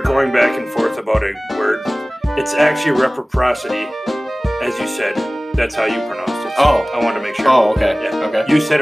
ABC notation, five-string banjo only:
X:1
M:3/4
L:1/8
Q:1/4=164
K:Cm
V:1 name="Five-string banjo"
z2 [CEGc] z [CEGc] z | z2 [CD^F=A] z [CDFA] z | z2 [=B,DG=B] z [B,DGB] z | z2 [CEGc] z [CEGc] z |
z2 [CEAB] z [CEAB] z | z2 [B,DFB] z [B,DFB] z | z2 [B,EGB] z [B,EGB] z | z2 [B,EAB] z [B,EAB] z |]